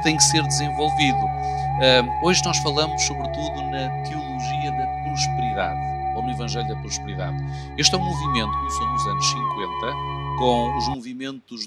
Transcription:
0.00 3.87 C#2 medium
0.00 3.86 C#3 medium
0.05 0.18 F#5 medium
0.16 0.28 G#5 medium
0.29 0.46 G#5 medium
0.44 0.86 F#5 medium
0.86 0.97 G5 medium
0.97 1.09 F#5 medium
1.09 1.21 G5 medium
1.21 1.63 F#5 medium
1.62 2.06 G#5 medium
2.08 2.33 G#5 medium
2.31 3.12 F#5 medium
3.11 3.54 E5 medium
3.52 6.69 F#5 medium
3.88 10.94 C#2 medium
3.88 10.94 C#3 medium
7.84 8.02 F#5 medium
8.01 8.16 G#5 medium
8.14 8.26 B5 medium
8.25 8.39 C#6 medium
8.37 8.50 B5 medium
8.49 9.38 C#6 medium
9.37 10.39 B5 medium
10.38 10.92 G#5 medium
10.91 10.94 F#5 soft

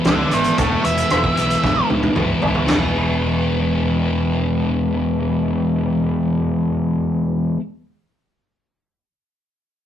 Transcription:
0.04 0.22 C#2 medium
0.04 0.57 E3 medium
0.04 0.35 G#3 medium
0.04 0.34 B3 medium
0.04 0.32 D5 medium
0.04 0.32 F#5 medium
0.04 snare medium
0.04 closed hi-hat soft
0.09 0.32 E4 medium
0.31 0.49 G#1 medium
0.31 0.60 B3 medium
0.31 0.60 E4 medium
0.31 0.57 G#4 medium
0.31 0.58 E5 medium
0.31 closed hi-hat medium
0.35 0.58 G#3 medium
0.44 closed hi-hat medium
0.58 0.75 E1 medium
0.58 1.08 E3 medium
0.58 0.86 G#3 medium
0.58 0.85 B3 medium
0.58 0.83 E4 medium
0.58 0.84 C#5 medium
0.58 kick loud
0.58 closed hi-hat medium
0.84 1.02 E1 medium
0.84 1.10 G#3 soft
0.84 1.10 B3 medium
0.84 1.11 E4 medium
0.84 1.87 E5 medium
0.84 closed hi-hat medium
0.97 closed hi-hat medium
1.09 1.28 E1 medium
1.09 1.63 E3 medium
1.09 1.38 G#3 medium
1.09 1.37 B3 medium
1.09 1.35 E4 medium
1.09 cross-stick loud
1.09 closed hi-hat medium
1.24 kick medium
1.36 1.54 B1 medium
1.36 2.15 G#3 medium
1.36 2.16 B3 medium
1.36 2.17 E4 medium
1.36 closed hi-hat medium
1.50 closed hi-hat medium
1.64 1.81 B1 medium
1.64 kick medium
1.64 snare soft
1.90 2.07 C#2 medium
1.90 high tom medium
2.03 high tom medium
2.15 2.33 C#2 medium
2.15 2.65 E3 medium
2.15 2.43 G#3 medium
2.15 2.41 B3 medium
2.15 2.40 E4 medium
2.15 mid tom medium
2.42 2.59 G#1 medium
2.42 2.67 G#3 soft
2.42 2.67 B3 medium
2.42 2.67 E4 medium
2.42 floor tom medium
2.55 floor tom medium
2.66 7.56 E1 medium
2.66 7.57 E3 medium
2.66 7.59 G#3 medium
2.66 7.60 B3 medium
2.66 7.61 E4 medium
2.66 snare medium
2.66 floor tom medium
2.66 crash medium

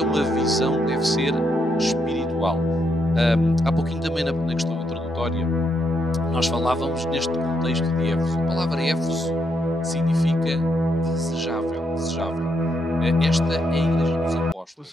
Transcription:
0.00 1.95 E2 medium
0.00 1.95 E3 medium
0.00 1.99 A3 medium
0.00 1.96 E4 medium
0.00 2.03 G4 medium
0.00 1.96 B4 medium
0.00 2.03 G5 medium
1.95 14.52 E2 medium
1.95 14.52 E3 medium
1.95 14.52 B3 medium
1.95 10.74 B4 medium
10.69 14.52 D#5 medium

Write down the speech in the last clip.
é uma visão que deve ser espiritual. Um, há pouquinho também na, na questão introdutória, nós falávamos neste contexto de Éfeso. A palavra Éfeso significa desejável. desejável. Eh, esta é a Igreja dos Apóstolos.